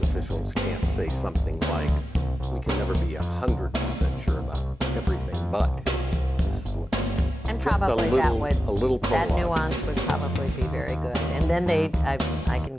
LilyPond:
<<
  \new Staff \with { instrumentName = "Picked electric bass" } { \clef bass \time 4/4 \key c \dorian \tempo 4 = 113 g,,8 g,,8 g,,8 g,,8 c,8 g,,8 d,4 | c,8 c,8 c,4 f,8 c,8 c,8 c,8 | c,8 c,8 c,8 c,8 f,8 c,8 c,4 | g,,8 g,,8 g,,4 c,8 g,,8 g,,8 g,,8 |
g,,8 g,,8 g,,8 g,,8 c,8 g,,8 f,4 | ees,8 ees,8 ees,4 g,8 ees,8 ees,8 ees,8 | }
  \new DrumStaff \with { instrumentName = "Drums" } \drummode { \time 4/4 <hh bd>8 hh8 <hh sn>8 <hh bd>8 hh8 <hh bd>8 <hh sn>8 <hh bd>8 | <hh bd>8 hh8 <hh sn>8 <hh bd>8 hh8 <hh bd>8 <hh sn>8 <hh bd>8 | <hh bd>8 hh8 <hh sn>8 <hh bd>8 hh8 <hh bd>8 <hh sn>8 <hh bd>8 | <hh bd>8 hh8 <hh sn>8 <hh bd>8 hh8 <hh bd>8 <hh sn>8 <hh bd>8 |
<hh bd>8 hh8 <hh sn>8 <hh bd>8 tommh16 sn8 sn16 toml8 tomfh16 bd16 | <hh bd>8 hh8 <hh sn>8 <hh bd>8 hh8 <hh bd>8 <hh sn>8 <hh bd>8 | }
>>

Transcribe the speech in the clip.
officials can't say something like, we can never be 100% sure about everything, but this is what. And probably little- that would a little that nuance would probably be very good. And then they, I, I can